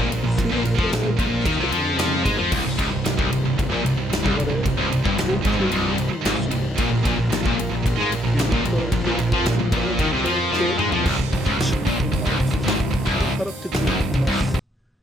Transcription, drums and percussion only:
0.12 ride medium
0.38 kick medium
0.38 ride loud
0.65 ride medium
0.79 kick loud
0.93 snare loud
0.93 ride loud
1.19 kick loud
1.19 ride medium
1.46 kick loud
1.46 ride loud
1.72 ride medium
1.99 snare loud
1.99 ride loud
2.26 kick loud
2.26 ride medium
2.52 kick loud
2.52 crash loud
2.79 kick loud
2.79 ride medium
3.05 snare loud
3.05 ride loud
3.19 kick loud
3.33 ride medium
3.59 kick loud
3.59 ride loud
3.86 ride medium
4.13 snare loud
4.13 ride loud
4.26 kick loud
4.40 ride medium
4.66 kick medium
4.66 ride loud
4.92 ride medium
5.06 kick loud
5.18 snare loud
5.18 ride loud
5.45 kick loud
5.45 ride medium
5.72 ride loud
5.98 ride medium
6.25 snare loud
6.25 ride loud
6.51 ride medium
6.78 kick loud
6.78 ride loud
7.05 kick loud
7.05 ride medium
7.32 snare loud
7.32 ride loud
7.46 kick loud
7.59 ride medium
7.86 kick loud
7.86 ride loud
8.12 ride medium
8.39 snare loud
8.39 ride loud
8.52 kick loud
8.65 ride medium
8.92 kick loud
8.92 ride loud
9.19 ride medium
9.32 kick loud
9.46 snare loud
9.46 ride loud
9.72 kick loud
9.72 ride medium
9.99 kick loud
9.99 ride loud
10.26 ride medium
10.54 snare medium
10.79 mid tom loud
10.92 floor tom medium
11.06 kick loud
11.06 crash loud
11.19 kick medium
11.33 kick medium
11.33 open hi-hat medium
11.46 kick medium
11.60 snare loud
11.60 open hi-hat medium
11.73 kick loud
11.87 kick medium
11.87 open hi-hat medium
12.00 kick medium
12.14 kick loud
12.14 open hi-hat medium
12.27 kick medium
12.40 kick medium
12.40 open hi-hat medium
12.54 kick medium
12.67 snare loud
12.67 open hi-hat medium
12.80 kick medium
12.94 kick medium
12.94 open hi-hat medium
13.07 kick medium
13.21 kick loud
13.21 open hi-hat medium
13.48 open hi-hat medium
13.74 snare loud
13.74 open hi-hat medium
13.87 kick loud
14.00 kick medium
14.00 open hi-hat medium
14.14 kick medium
14.27 kick loud
14.27 open hi-hat medium
14.41 kick medium
14.54 kick medium
14.54 open hi-hat medium

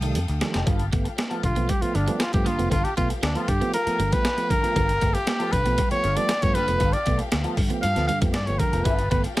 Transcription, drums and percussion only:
0.02 closed hi-hat medium
0.15 closed hi-hat medium
0.28 closed hi-hat soft
0.41 snare loud
0.41 closed hi-hat medium
0.54 snare loud
0.54 closed hi-hat medium
0.67 kick loud
0.67 closed hi-hat medium
0.79 closed hi-hat soft
0.93 kick medium
0.93 closed hi-hat medium
1.05 closed hi-hat medium
1.18 snare loud
1.18 closed hi-hat medium
1.31 closed hi-hat soft
1.43 kick medium
1.43 closed hi-hat medium
1.56 closed hi-hat medium
1.69 kick medium
1.69 closed hi-hat loud
1.82 closed hi-hat medium
1.95 closed hi-hat medium
2.08 closed hi-hat medium
2.20 snare loud
2.20 closed hi-hat medium
2.33 kick loud
2.33 closed hi-hat medium
2.46 closed hi-hat medium
2.59 closed hi-hat medium
2.71 kick loud
2.71 closed hi-hat medium
2.85 closed hi-hat soft
2.97 kick medium
2.97 closed hi-hat medium
3.10 closed hi-hat medium
3.23 snare loud
3.23 closed hi-hat medium
3.35 closed hi-hat medium
3.48 kick medium
3.48 closed hi-hat medium
3.62 closed hi-hat medium
3.74 closed hi-hat loud
3.87 closed hi-hat medium
4.00 closed hi-hat medium
4.12 kick loud
4.12 closed hi-hat medium
4.25 snare loud
4.25 closed hi-hat medium
4.38 closed hi-hat medium
4.50 kick medium
4.50 closed hi-hat medium
4.64 closed hi-hat medium
4.76 kick loud
4.76 closed hi-hat medium
4.89 closed hi-hat soft
5.01 kick medium
5.01 closed hi-hat medium
5.15 closed hi-hat medium
5.27 snare loud
5.27 closed hi-hat medium
5.40 closed hi-hat medium
5.53 kick medium
5.53 closed hi-hat medium
5.66 closed hi-hat medium
5.78 kick loud
5.78 closed hi-hat medium
5.91 closed hi-hat medium
6.04 closed hi-hat medium
6.17 closed hi-hat medium
6.29 snare loud
6.29 closed hi-hat loud
6.42 kick medium
6.42 closed hi-hat medium
6.55 closed hi-hat medium
6.68 closed hi-hat medium
6.80 kick loud
6.80 closed hi-hat medium
6.93 closed hi-hat soft
7.06 kick medium
7.06 closed hi-hat medium
7.19 closed hi-hat medium
7.32 snare loud
7.32 closed hi-hat medium
7.44 closed hi-hat medium
7.57 kick medium
7.57 open hi-hat medium
7.70 closed hi-hat medium
7.83 closed hi-hat medium
7.96 snare soft
7.96 closed hi-hat medium
8.09 closed hi-hat medium
8.22 kick loud
8.22 closed hi-hat medium
8.34 snare loud
8.34 closed hi-hat medium
8.47 closed hi-hat soft
8.59 kick medium
8.59 closed hi-hat medium
8.73 closed hi-hat medium
8.85 kick loud
8.85 closed hi-hat medium
8.99 closed hi-hat soft
9.11 kick medium
9.11 closed hi-hat medium
9.24 closed hi-hat medium
9.37 closed hi-hat medium

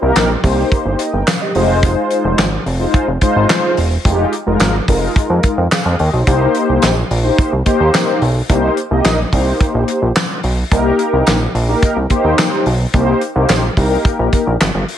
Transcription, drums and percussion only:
0.16 snare loud
0.16 clap medium
0.16 closed hi-hat medium
0.16 tambourine medium
0.44 kick medium
0.44 open hi-hat medium
0.72 kick loud
0.72 closed hi-hat medium
0.99 closed hi-hat medium
1.27 snare loud
1.27 clap loud
1.27 closed hi-hat medium
1.27 tambourine medium
1.55 open hi-hat medium
1.83 kick loud
1.83 closed hi-hat medium
2.11 closed hi-hat medium
2.38 snare loud
2.38 clap medium
2.38 closed hi-hat medium
2.38 tambourine medium
2.66 open hi-hat medium
2.94 kick loud
2.94 closed hi-hat medium
3.21 kick medium
3.21 closed hi-hat medium
3.49 snare loud
3.49 clap loud
3.49 closed hi-hat medium
3.49 tambourine medium
3.77 open hi-hat medium
4.05 kick loud
4.05 closed hi-hat loud
4.33 closed hi-hat medium
4.60 snare loud
4.60 clap medium
4.60 closed hi-hat medium
4.60 tambourine medium
4.88 kick medium
4.88 open hi-hat medium
5.16 kick loud
5.16 closed hi-hat medium
5.43 kick medium
5.43 closed hi-hat medium
5.71 snare loud
5.71 clap loud
5.71 closed hi-hat medium
5.71 tambourine loud
5.99 open hi-hat medium
6.27 kick loud
6.27 closed hi-hat loud
6.55 closed hi-hat medium
6.82 snare loud
6.82 clap medium
6.82 closed hi-hat medium
6.82 tambourine medium
7.11 open hi-hat medium
7.38 kick loud
7.38 closed hi-hat medium
7.66 kick medium
7.66 closed hi-hat medium
7.94 snare loud
7.94 clap loud
7.94 closed hi-hat medium
7.94 tambourine medium
8.22 open hi-hat medium
8.50 kick loud
8.50 closed hi-hat loud
8.77 closed hi-hat medium
9.04 snare loud
9.04 clap medium
9.04 closed hi-hat medium
9.04 tambourine medium
9.33 kick medium
9.33 open hi-hat medium
9.61 kick loud
9.61 closed hi-hat medium
9.88 closed hi-hat medium
10.16 snare loud
10.16 clap loud
10.16 closed hi-hat medium
10.16 tambourine medium
10.43 open hi-hat medium
10.72 kick loud
10.72 closed hi-hat loud
10.99 closed hi-hat medium
11.27 snare loud
11.27 clap medium
11.27 closed hi-hat medium
11.27 tambourine medium
11.55 open hi-hat medium
11.83 kick loud
11.83 closed hi-hat medium
12.10 kick medium
12.10 closed hi-hat medium
12.38 snare loud
12.38 clap loud
12.38 closed hi-hat medium
12.38 tambourine medium
12.66 open hi-hat medium
12.94 kick loud
12.94 closed hi-hat medium
13.21 closed hi-hat medium
13.49 snare loud
13.49 clap medium
13.49 closed hi-hat medium
13.49 tambourine medium
13.77 kick medium
13.77 open hi-hat medium
14.05 kick loud
14.05 closed hi-hat medium
14.33 kick medium
14.33 closed hi-hat medium
14.61 snare loud
14.61 clap loud
14.61 closed hi-hat medium
14.61 tambourine loud
14.88 open hi-hat medium

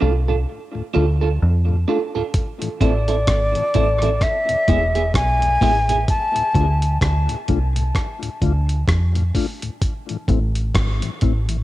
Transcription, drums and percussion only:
2.34 kick loud
2.34 closed hi-hat medium
2.62 closed hi-hat medium
2.81 kick loud
2.81 closed hi-hat medium
3.08 closed hi-hat medium
3.27 kick loud
3.27 cross-stick loud
3.27 closed hi-hat medium
3.55 closed hi-hat medium
3.74 kick medium
3.74 closed hi-hat medium
4.02 closed hi-hat medium
4.21 kick loud
4.21 cross-stick medium
4.21 closed hi-hat medium
4.49 closed hi-hat soft
4.68 kick medium
4.68 closed hi-hat medium
4.95 closed hi-hat soft
5.14 kick loud
5.14 cross-stick loud
5.14 closed hi-hat medium
5.42 closed hi-hat medium
5.61 kick medium
5.61 open hi-hat medium
5.89 closed hi-hat medium
6.08 kick loud
6.08 closed hi-hat medium
6.36 closed hi-hat medium
6.54 kick medium
6.54 closed hi-hat medium
6.82 closed hi-hat medium
7.01 kick loud
7.01 cross-stick loud
7.01 closed hi-hat medium
7.29 closed hi-hat medium
7.48 kick medium
7.48 closed hi-hat medium
7.76 closed hi-hat medium
7.95 kick medium
7.95 cross-stick medium
7.95 closed hi-hat medium
8.23 closed hi-hat soft
8.42 kick medium
8.42 closed hi-hat medium
8.69 closed hi-hat soft
8.88 kick loud
8.88 cross-stick loud
8.88 closed hi-hat medium
9.15 closed hi-hat medium
9.35 kick medium
9.35 open hi-hat medium
9.62 closed hi-hat medium
9.82 kick loud
9.82 closed hi-hat loud
10.09 closed hi-hat soft
10.28 kick medium
10.28 closed hi-hat medium
10.55 closed hi-hat medium
10.75 kick loud
10.75 cross-stick medium
10.75 closed hi-hat medium
11.02 closed hi-hat medium
11.21 kick medium
11.21 closed hi-hat medium
11.49 closed hi-hat medium

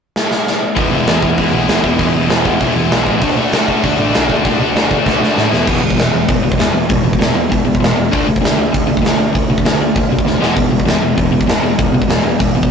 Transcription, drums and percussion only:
0.16 snare medium
0.31 snare medium
0.47 snare medium
0.76 kick loud
0.76 open hi-hat medium
1.07 snare loud
1.07 open hi-hat soft
1.22 kick medium
1.37 kick medium
1.37 open hi-hat medium
1.68 snare loud
1.68 open hi-hat medium
1.84 kick medium
1.99 kick loud
1.99 open hi-hat medium
2.29 snare loud
2.29 open hi-hat medium
2.45 kick medium
2.61 kick medium
2.61 open hi-hat soft
2.91 snare loud
2.91 open hi-hat soft
3.07 kick medium
3.21 kick loud
3.21 open hi-hat medium
3.52 snare loud
3.52 open hi-hat medium
3.68 kick medium
3.84 kick medium
3.84 open hi-hat medium
4.14 snare loud
4.14 open hi-hat soft
4.30 kick medium
4.45 kick loud
4.45 open hi-hat medium
4.76 snare loud
4.76 open hi-hat soft
4.91 kick medium
5.06 kick medium
5.06 snare medium
5.23 snare medium
5.37 snare medium
5.53 snare medium
5.67 kick loud
5.67 crash loud
5.90 kick medium
5.99 snare loud
5.99 open hi-hat medium
6.28 kick loud
6.28 open hi-hat medium
6.52 kick medium
6.59 snare loud
6.59 open hi-hat medium
6.89 kick loud
6.89 open hi-hat medium
7.13 kick medium
7.21 snare loud
7.21 open hi-hat medium
7.52 kick loud
7.52 open hi-hat medium
7.75 kick medium
7.83 snare medium
7.83 open hi-hat medium
8.13 kick loud
8.13 open hi-hat medium
8.36 kick medium
8.44 snare loud
8.44 open hi-hat medium
8.74 kick medium
8.74 open hi-hat medium
8.97 kick medium
9.05 snare loud
9.05 open hi-hat medium
9.35 kick loud
9.35 open hi-hat medium
9.58 kick medium
9.65 snare loud
9.65 open hi-hat medium
9.96 kick loud
9.96 open hi-hat soft
10.19 kick medium
10.27 snare medium
10.42 snare medium
10.57 kick loud
10.57 open hi-hat medium
10.80 kick medium
10.87 snare medium
10.87 open hi-hat soft
11.18 kick loud
11.18 open hi-hat medium
11.41 kick medium
11.48 snare loud
11.48 open hi-hat medium
11.79 kick loud
11.79 open hi-hat medium
12.02 kick medium
12.09 snare loud
12.09 open hi-hat medium
12.40 kick loud
12.40 open hi-hat medium
12.63 kick medium

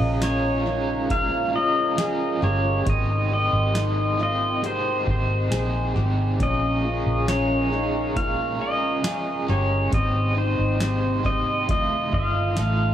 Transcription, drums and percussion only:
0.22 snare loud
0.22 closed hi-hat medium
1.10 kick medium
1.10 closed hi-hat medium
1.98 snare loud
1.98 closed hi-hat medium
2.87 kick loud
2.87 closed hi-hat medium
3.75 snare medium
3.75 closed hi-hat medium
4.64 closed hi-hat medium
5.07 kick medium
5.52 snare loud
5.52 closed hi-hat medium
6.40 kick loud
6.40 closed hi-hat medium
7.28 snare medium
7.28 closed hi-hat medium
8.16 kick medium
8.16 closed hi-hat medium
9.04 snare loud
9.04 closed hi-hat medium
9.93 kick loud
9.93 closed hi-hat medium
10.80 snare loud
10.80 closed hi-hat medium
11.25 kick medium
11.69 kick medium
11.69 closed hi-hat medium
12.13 kick medium
12.57 snare medium
12.57 closed hi-hat medium

